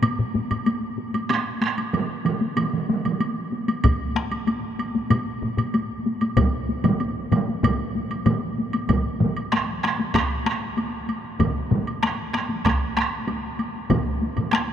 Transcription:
0.02 taiko low-mid, taiko high, high woodblock
0.19 taiko low-mid
0.34 taiko low-mid, taiko high
0.51 taiko low-mid, taiko high, high woodblock
0.66 taiko high, high woodblock
0.98 taiko high
1.14 taiko high, high woodblock
1.30 taiko rim, taiko high, high woodblock
1.62 taiko rim, taiko high
1.78 taiko high, high woodblock
1.93 taiko mid, taiko high, high woodblock
2.25 taiko mid, taiko high, high woodblock
2.41 taiko high
2.57 taiko mid, taiko high, high woodblock
2.73 taiko mid
2.89 taiko mid, taiko high
3.05 taiko mid, taiko high, high woodblock
3.20 taiko high, high woodblock
3.52 taiko high
3.68 taiko high, high woodblock
3.84 taiko, taiko low-mid, taiko high, high woodblock
4.15 taiko rim, taiko high
4.31 taiko high, high woodblock
4.47 taiko high, high woodblock
4.79 taiko high, high woodblock
4.95 taiko high
5.10 taiko low-mid, taiko high, high woodblock
5.42 taiko low-mid, taiko high
5.58 taiko low-mid, taiko high, high woodblock
5.74 taiko high, high woodblock
6.06 taiko high
6.21 taiko high, high woodblock
6.37 taiko, taiko low-mid, taiko mid, taiko high, high woodblock
6.69 taiko high
6.84 taiko low-mid, taiko mid, taiko high, high woodblock
7.00 taiko high, high woodblock
7.32 taiko low-mid, taiko mid, taiko high, high woodblock
7.48 taiko high
7.63 taiko, taiko low-mid, taiko mid, taiko high, high woodblock
7.95 taiko high
8.10 taiko high, high woodblock
8.26 taiko low-mid, taiko mid, taiko high, high woodblock
8.58 taiko high
8.73 taiko high, high woodblock
8.89 taiko, taiko low-mid, taiko mid, taiko high, high woodblock
9.05 taiko high
9.20 taiko low-mid, taiko mid, taiko high
9.37 taiko high, high woodblock
9.52 taiko rim, taiko high, high woodblock
9.84 taiko rim, taiko high, high woodblock
9.99 taiko high
10.14 taiko rim, taiko, taiko high, high woodblock
10.31 taiko high
10.46 taiko rim, taiko high
10.62 taiko high
10.77 taiko high, high woodblock
10.93 taiko high
11.08 taiko high, high woodblock
11.24 taiko high
11.39 taiko, taiko low-mid, taiko mid, taiko high, high woodblock
11.55 taiko high
11.71 taiko low-mid, taiko mid, taiko high
11.87 taiko high, high woodblock
12.03 taiko rim, taiko high, high woodblock
12.18 taiko high
12.33 taiko rim, taiko high, high woodblock
12.50 taiko high
12.65 taiko rim, taiko, taiko high, high woodblock
12.81 taiko high
12.97 taiko rim, taiko high
13.12 taiko high
13.28 taiko high, high woodblock
13.44 taiko high
13.59 taiko high, high woodblock
13.75 taiko high
13.90 taiko, taiko low-mid, taiko mid, taiko high, high woodblock
14.06 taiko high
14.21 taiko high
14.36 taiko low-mid, taiko mid, taiko high, high woodblock
14.51 taiko rim, taiko high, high woodblock
14.53 taiko rim
14.68 taiko high

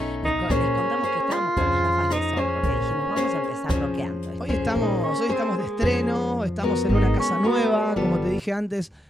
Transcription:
Already playing: B1 B2 A3 C#4 D#4
0.23 D#4, kick, closed hi-hat
0.49 A#1 A#3 C#4 G#4 C5, kick, cross-stick, closed hi-hat
0.77 closed hi-hat
1.03 C#4 G#4 C5, closed hi-hat
1.30 F4, cross-stick, closed hi-hat
1.56 F2 F3 C#4 G#4 C5, kick, closed hi-hat
1.84 closed hi-hat
2.10 D#4, cross-stick, closed hi-hat
2.36 C#4 G#4 C5, closed hi-hat
2.63 A#1 A#3, kick, closed hi-hat
2.90 closed hi-hat
3.16 C#4 G#4 C5, cross-stick, closed hi-hat
3.43 closed hi-hat
3.68 F2 F3 C#4 G#4 C5, kick, cross-stick, closed hi-hat
3.96 closed hi-hat
4.22 closed hi-hat
4.49 C#4 G#4 C5, kick, closed hi-hat
4.74 A#1 A#3
4.81 D#4
5.03 C#4
5.29 C#4 G#4 C5
5.34 C4
5.58 G#3
5.81 F2 F3 C#4 G#4 C5
6.63 B3 F#4 A#4
6.89 G#1 G#3
6.95 D#4
7.20 C#4
7.44 B3 F#4 A#4
7.73 G3
7.96 G1 G3 B3 F4 A4

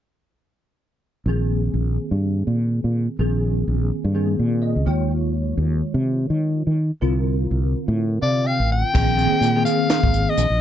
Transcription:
1.26 A#1 D#3 A#3 C4 G#4
1.74 A#1
2.11 G2
2.47 A#2
2.84 A#2
3.19 A#1 D#3 A#3 C4 G#4
3.68 A#1
4.04 G2
4.14 D#3 A#3 C4 G#4
4.39 A#2
4.62 D#5
4.76 C#2
4.86 D#2 D#3 G#3 F4 C#5 G5
5.57 D#2
5.94 C3
6.30 D#3
6.67 D#3
7.01 C2 D3 C4 F4 A#4
7.51 C2
7.88 A2
8.22 C3 D5 F5
8.45 F5 G5
8.60 A1
8.72 G5
8.94 A#1 D#3 A#3 C4 G#4, kick, crash
9.16 D#3 A#3 C4 G#4, closed hi-hat
9.41 A#2, closed hi-hat
9.55 D#3 A#3 C4 G#4
9.65 F5, closed hi-hat
9.90 snare, closed hi-hat
10.03 G#1, kick
10.14 closed hi-hat
10.29 D#5
10.37 A#1, closed hi-hat
10.50 A#1

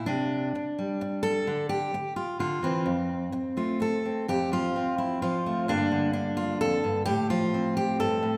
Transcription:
0.06 C3 D4
0.55 muted steel-string acoustic guitar stroke
0.79 G3
1.01 muted steel-string acoustic guitar stroke
1.23 A4
1.47 D3
1.69 G4
1.94 muted steel-string acoustic guitar stroke
2.16 F4
2.39 D3 F4
2.63 E3 C4
2.86 F2
3.32 muted steel-string acoustic guitar stroke
3.57 A3 F4
3.80 A4, muted steel-string acoustic guitar stroke
4.05 C4
4.28 F2 G4
4.52 F3 F4
4.76 C4
4.98 E4
5.22 F3 F4
5.46 A3
5.68 G2 D3 A#3 D4
5.92 D3
6.13 D4
6.37 F4
6.61 F2 A4
6.84 G2
7.06 A2 G4
7.30 F3 F4
7.54 C4
7.77 G4
7.99 G2 A4
8.23 A2

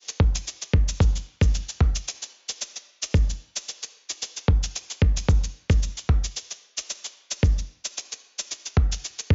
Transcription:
0.08 shaker
0.20 kick
0.35 shaker
0.48 shaker
0.62 shaker
0.73 kick
0.89 shaker
1.00 kick, shaker
1.16 shaker
1.41 kick, shaker
1.54 shaker
1.69 shaker
1.80 kick
1.95 shaker
2.08 shaker
2.22 shaker
2.49 shaker
2.61 shaker
2.76 shaker
3.03 shaker
3.14 kick, shaker
3.30 shaker
3.56 shaker
3.69 shaker
3.83 shaker
4.10 shaker
4.22 shaker
4.37 shaker
4.48 kick
4.63 shaker
4.76 shaker
4.90 shaker
5.02 kick
5.17 shaker
5.29 kick, shaker
5.44 shaker
5.70 kick, shaker
5.83 shaker
5.97 shaker
6.09 kick
6.24 shaker
6.37 shaker
6.51 shaker
6.78 shaker
6.90 shaker
7.04 shaker
7.31 shaker
7.43 kick, shaker
7.58 shaker
7.85 shaker
7.98 shaker
8.12 shaker
8.39 shaker
8.51 shaker
8.66 shaker
8.77 kick
8.92 shaker
9.05 shaker
9.19 shaker
9.30 kick

